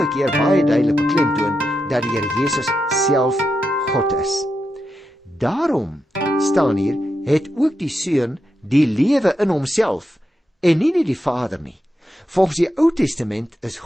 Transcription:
Already playing: D3 A#4 C5 D5
0.27 F5
0.33 D3 D5
0.98 C5
1.17 A#4
1.38 A#4
1.60 C5
2.02 C5
2.09 C5
2.16 C5
2.23 C5
2.30 C5
2.37 C5
2.47 C5
2.53 C5
2.67 A#4
2.91 G4
3.39 A#4
3.63 C5
3.87 G4
6.15 G3
6.21 D4
6.26 G4

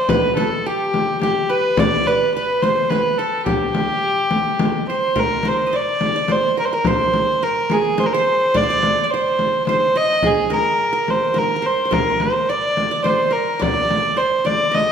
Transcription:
Already playing: C5 D5 E5
0.09 B4, frame drum
0.36 A4, frame drum
0.66 G4
0.94 frame drum
1.22 G4, frame drum
1.50 B4
1.77 D5, frame drum
2.06 B4, frame drum
2.35 B4
2.62 C5, frame drum
2.89 B4, frame drum
3.18 A4
3.46 G4, frame drum
3.75 frame drum
4.31 frame drum
4.59 frame drum
4.89 C5
5.16 A#4, frame drum
5.43 C5, frame drum
5.48 C5
5.67 D#5
5.73 D5
6.01 frame drum
6.16 D5
6.28 C5, frame drum
6.57 A#4
6.65 C5
6.73 A#4
6.85 C5, frame drum
7.14 frame drum
7.43 A#4
7.70 G#4, frame drum
7.98 C5, frame drum
8.06 A#4
8.13 C5
8.54 D5, frame drum
8.63 C5
8.70 D5
8.83 frame drum
9.03 D5
9.10 C5
9.39 frame drum
9.67 C5, frame drum
9.96 D#5
10.23 G#4, frame drum
10.50 A#4, frame drum
10.93 A#4
11.08 C5, frame drum
11.34 A#4, frame drum
11.56 A#4
11.62 C5
11.85 C5
11.91 A#4, frame drum
12.20 C5, frame drum
12.49 D5
12.77 frame drum
12.91 D5
13.04 C5, frame drum
13.31 A#4
13.59 D5, frame drum
13.91 frame drum
14.17 C5
14.45 D5, frame drum
14.71 D#5, frame drum

